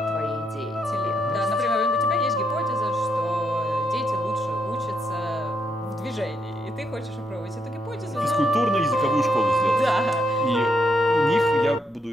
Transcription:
0.00 1.73 A2 soft
0.00 0.48 E5 medium
0.73 0.85 E5 soft
0.83 2.39 D5 medium
1.90 11.79 A2 soft
2.37 5.79 C5 medium
8.17 8.94 D5 medium
8.93 10.56 C5 medium
10.55 11.79 A#4 medium

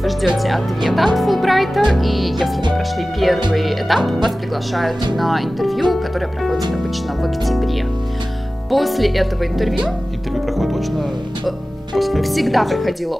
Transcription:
0.00 0.24 G1 medium
0.00 2.60 C#3 medium
0.00 2.60 F#3 medium
0.00 2.60 B3 medium
0.00 2.59 A4 medium
0.00 0.26 D5 medium
0.27 1.04 A1 medium
0.27 1.03 G5 medium
0.27 snare medium
0.27 hi-hat pedal medium
0.33 1.09 B4 soft
0.33 1.84 C#5 medium
0.80 1.03 C#3 medium
0.80 1.03 F#3 medium
0.80 1.03 A3 soft
0.80 1.04 B3 medium
0.80 snare soft
1.05 1.83 E2 medium
1.05 2.43 F#5 medium
1.05 brush sweep soft
1.05 snare soft
1.11 2.62 A4 medium
1.11 2.62 B4 medium
1.84 2.62 D2 medium
1.84 2.64 C#3 medium
1.84 2.65 F#3 soft
1.84 2.64 A3 soft
1.84 2.65 B3 medium
1.84 snare medium
1.84 hi-hat pedal soft
2.37 2.63 G5 medium
2.37 snare soft
2.63 3.40 E2 medium
2.63 4.20 E3 medium
2.63 4.20 G3 medium
2.63 4.20 F#5 medium
2.63 brush sweep soft
2.63 snare soft
2.67 3.21 B4 medium
2.67 4.20 D5 medium
2.67 3.20 F#5 medium
3.16 kick soft
3.22 4.75 G4 soft
3.22 4.75 B4 medium
3.22 4.74 E5 medium
3.42 4.20 G2 medium
3.42 snare medium
3.42 hi-hat pedal medium
3.95 4.19 C#3 soft
3.95 4.20 E3 soft
3.95 4.19 G3 medium
3.95 4.20 B3 medium
3.95 snare soft
4.20 5.00 A2 medium
4.20 5.80 C#3 medium
4.20 5.80 B3 medium
4.20 5.79 G4 medium
4.20 brush sweep soft
4.20 snare soft
5.01 5.80 B2 medium
5.01 5.82 C#3 soft
5.01 5.82 E3 soft
5.01 5.82 G3 soft
5.01 5.82 A3 soft
5.01 snare soft
5.01 hi-hat pedal soft
5.59 5.84 G4 medium
5.82 7.11 D2 medium
5.82 6.33 A4 medium
5.82 brush sweep soft
5.82 snare soft
5.87 6.37 F#4 medium
6.39 7.19 F#4 medium
6.55 8.95 E3 soft
6.55 8.97 F#3 soft
6.61 7.38 A3 soft
6.61 snare soft
6.61 hi-hat pedal soft
6.66 7.40 B3 soft
7.15 7.39 C#2 soft
7.15 7.41 E4 medium
7.40 8.69 A1 medium
7.40 8.76 A3 soft
7.40 7.45 B3 soft
7.40 8.99 C#4 soft
7.40 brush sweep soft
7.40 snare soft
7.45 8.97 B3 soft
7.45 8.76 F#4 medium
8.20 snare soft
8.20 hi-hat pedal soft
8.74 9.52 A3 soft
8.74 9.75 F#4 medium
8.74 muted upright bass stroke soft
8.98 10.52 F#1 medium
8.98 brush sweep soft
9.50 10.55 E3 soft
9.50 10.56 F#3 soft
9.50 10.55 A3 soft
9.55 10.58 C4 soft
9.77 snare soft
9.77 hi-hat pedal medium
10.26 10.33 C#4 soft
10.34 10.59 D4 medium
10.55 12.09 B1 medium
10.55 12.13 D#3 soft
10.55 12.12 G3 soft
10.55 10.60 A3 soft
10.55 12.14 D5 soft
10.55 brush sweep soft
10.61 12.12 A3 soft
10.61 11.94 D#4 medium
11.35 snare soft
11.35 hi-hat pedal soft
11.87 snare soft
11.93 12.13 D4 medium
11.93 12.65 G4 medium
12.13 12.92 E2 medium
12.13 12.92 B2 soft
12.13 12.92 D3 soft
12.13 12.92 G3 soft
12.13 12.92 D4 medium
12.13 brush sweep soft
12.71 12.92 A4 medium

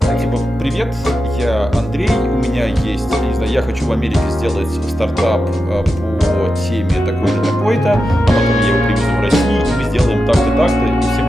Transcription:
0.00 1.01 A#1 medium
0.00 1.00 A#2 medium
0.00 1.04 C#3 medium
0.00 1.01 A#3 medium
0.00 0.84 C#4 medium
0.00 0.84 G#4 medium
0.00 1.04 G#4 medium
0.00 0.84 A#4 medium
0.00 1.02 C5 soft
0.00 0.85 C5 medium
0.00 0.08 D#5 medium
0.00 0.16 A#5 soft
0.00 kick medium
0.00 closed hi-hat medium
0.07 0.88 F5 medium
0.36 closed hi-hat soft
0.70 closed hi-hat soft
1.03 1.70 C#2 medium
1.03 2.04 C#3 medium
1.03 4.11 G#3 medium
1.03 2.07 B3 medium
1.03 1.88 C#4 medium
1.03 2.07 C#4 medium
1.03 1.88 F4 medium
1.03 1.88 G#4 medium
1.03 4.12 G#4 medium
1.03 1.89 B4 medium
1.03 1.12 E5 medium
1.03 cross-stick medium
1.03 closed hi-hat medium
1.12 1.92 F5 medium
1.40 cross-stick soft
1.40 closed hi-hat soft
1.73 2.05 A1 medium
1.73 kick medium
1.73 closed hi-hat soft
2.07 3.07 A#1 medium
2.07 3.07 A#2 medium
2.07 4.12 A#3 soft
2.07 2.91 C4 medium
2.07 4.12 C4 medium
2.07 2.91 F#4 medium
2.07 2.91 G#4 medium
2.07 2.92 A#4 medium
2.07 2.92 F5 medium
2.07 kick medium
2.07 closed hi-hat medium
2.43 closed hi-hat soft
2.76 kick medium
2.76 closed hi-hat soft
3.09 3.76 C2 medium
3.09 3.94 C4 medium
3.09 3.94 F#4 medium
3.09 3.95 G#4 medium
3.09 3.95 A#4 medium
3.09 3.95 F5 medium
3.09 cross-stick medium
3.09 closed hi-hat medium
3.46 cross-stick soft
3.46 closed hi-hat soft
3.80 4.12 D2 medium
3.80 closed hi-hat soft
4.13 5.14 D#2 medium
4.13 8.23 D#3 medium
4.13 5.14 D#3 medium
4.13 6.19 G3 soft
4.13 4.98 C#4 medium
4.13 6.19 C#4 medium
4.13 6.19 F4 medium
4.13 4.98 F4 medium
4.13 4.98 G4 medium
4.13 4.99 A#4 medium
4.13 4.99 D#5 medium
4.13 kick medium
4.13 closed hi-hat medium
4.49 closed hi-hat soft
4.82 closed hi-hat soft
5.15 5.83 F2 medium
5.15 6.00 C#4 medium
5.15 6.01 F4 medium
5.15 6.01 G4 medium
5.15 6.01 A#4 medium
5.15 5.25 B4 medium
5.15 cross-stick medium
5.15 closed hi-hat medium
5.25 6.05 C5 medium
5.53 cross-stick soft
5.53 closed hi-hat soft
5.86 6.18 E2 medium
5.86 kick medium
5.86 closed hi-hat medium
6.19 7.20 F2 medium
6.19 8.26 F3 medium
6.19 8.26 A#3 soft
6.19 7.04 C4 medium
6.19 8.26 C4 soft
6.19 7.04 D#4 medium
6.19 7.05 F4 medium
6.19 7.05 A#4 medium
6.19 6.28 D5 medium
6.19 kick loud
6.19 closed hi-hat medium
6.27 7.08 D#5 medium
6.55 closed hi-hat soft
6.89 7.24 F#4 medium
6.89 kick medium
6.89 closed hi-hat soft
7.22 7.89 G#2 medium
7.22 8.07 C4 medium
7.22 8.07 D#4 medium
7.22 8.08 F4 soft
7.22 7.31 A4 soft
7.22 8.08 D#5 medium
7.22 snare soft
7.27 7.60 F4 medium
7.27 8.11 A#4 medium
7.43 snare soft
7.62 7.95 G#4 medium
7.76 mid tom medium
7.93 8.25 A1 medium
7.93 8.29 A#4 medium
7.93 mid tom medium
8.10 floor tom medium
8.26 9.27 A#1 loud
8.26 9.27 A#2 medium
8.26 9.11 A#3 medium
8.26 9.11 C#4 medium
8.26 9.11 F4 medium
8.26 9.28 F4 medium
8.26 9.30 G#4 medium
8.26 9.12 G#4 medium
8.26 9.28 G#4 medium
8.26 8.35 C5 medium
8.26 9.30 C#5 medium
8.26 10.32 F5 medium
8.26 9.30 A#5 medium
8.26 kick loud
8.26 crash medium
8.26 tambourine medium
8.31 8.94 C#5 loud
8.35 9.15 C#5 medium
8.62 closed hi-hat medium
8.96 9.32 A#4 medium
8.96 closed hi-hat medium
8.96 tambourine medium
9.30 9.63 C#2 medium
9.30 10.31 C#3 medium
9.30 10.15 B3 medium
9.30 10.31 B3 medium
9.30 10.15 D#4 medium
9.30 9.38 E4 soft
9.30 10.31 F4 medium
9.30 11.28 G#4 medium
9.30 10.15 A#4 medium
9.30 10.16 C#5 medium
9.30 10.33 D#5 medium
9.30 snare loud
9.30 closed hi-hat medium
9.30 tambourine medium
9.34 9.67 G#4 medium
9.38 10.18 F4 medium
9.65 9.97 G#1 medium
9.65 snare soft
9.65 closed hi-hat soft
9.65 tambourine soft
9.69 9.84 A#4 medium
9.99 10.31 A1 medium
9.99 10.33 G#4 loud
9.99 kick medium
9.99 closed hi-hat medium
10.33 11.28 A#1 loud
10.33 11.28 A#2 medium
10.33 11.18 A#3 medium
10.33 11.28 C#4 medium
10.33 11.18 C#4 medium
10.33 11.04 F#4 loud
10.33 11.19 F#4 medium
10.33 11.28 C#5 medium
10.33 11.19 C#5 medium
10.33 11.19 F5 medium
10.33 11.28 F5 medium
10.33 11.28 C#6 medium
10.33 kick loud
10.33 closed hi-hat medium
10.33 tambourine medium
10.68 closed hi-hat medium
11.02 closed hi-hat medium
11.02 tambourine medium
11.06 11.28 F#4 medium

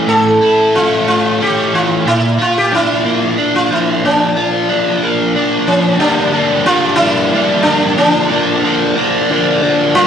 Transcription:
0.00 1.39 E3 medium
0.00 0.73 A3 medium
0.00 0.74 C#4 medium
0.07 1.72 A2 medium
0.07 0.76 A4 loud
0.41 2.06 E4 medium
0.75 1.39 C#4 medium
0.75 1.07 F4 medium
1.07 2.06 A3 medium
1.07 1.41 F4 medium
1.41 2.06 C#4 medium
1.41 1.72 G4 medium
1.73 2.06 E3 medium
1.73 2.07 F4 medium
2.06 3.70 A#2 medium
2.06 2.40 E4 medium
2.38 4.03 F4 medium
2.38 2.57 F4 medium
2.58 2.73 G4 medium
2.71 3.37 D4 medium
2.71 3.55 E4 medium
3.04 4.69 A#3 medium
3.38 4.68 D4 medium
3.56 3.72 F4 medium
3.71 5.35 F3 medium
3.71 4.05 E4 medium
4.04 5.68 A#2 medium
4.04 5.32 D4 medium
4.37 6.01 F4 medium
4.69 5.34 D4 medium
5.03 6.00 A#3 medium
5.35 6.00 D4 medium
5.67 5.99 F3 medium
5.67 6.00 C#4 medium
5.99 6.66 G2 medium
5.99 6.65 D3 medium
5.99 6.34 G3 loud
5.99 6.34 A#3 loud
5.99 6.62 D4 medium
5.99 6.33 D4 loud
6.33 6.66 G3 medium
6.33 6.68 A#3 medium
6.33 6.69 D4 medium
6.66 7.32 D3 medium
6.66 7.00 G3 medium
6.66 7.00 A#3 medium
6.66 6.98 D4 medium
6.66 6.95 F4 medium
6.96 7.34 D4 medium
6.96 7.62 E4 loud
7.00 7.33 G3 medium
7.00 7.34 A#3 medium
7.33 7.96 D3 medium
7.33 7.66 G3 medium
7.33 7.66 A#3 medium
7.33 7.65 D4 medium
7.63 7.99 A#3 medium
7.63 7.97 D4 medium
7.63 7.99 D4 medium
7.68 7.97 G3 medium
7.98 8.64 A#2 medium
7.98 8.63 D3 medium
7.98 8.32 F3 loud
7.98 8.32 A#3 loud
7.98 8.68 D4 medium
7.98 8.30 D4 loud
8.31 8.63 F3 medium
8.31 8.65 A#3 medium
8.31 8.65 D4 medium
8.64 9.29 D3 medium
8.64 8.98 F3 medium
8.64 8.98 A#3 medium
8.64 8.96 D4 medium
8.97 9.30 F3 medium
8.97 9.32 A#3 medium
8.97 9.32 D4 medium
9.31 9.94 D3 medium
9.31 9.64 F3 medium
9.31 9.64 A#3 medium
9.31 9.62 D4 medium
9.62 9.95 F3 medium
9.62 9.97 A#3 medium
9.62 9.97 D4 medium
9.95 10.06 G2 medium
9.95 10.06 D3 medium
9.95 10.06 G3 medium
9.95 10.06 A#3 medium
9.95 10.06 D4 loud
9.95 10.06 F4 loud

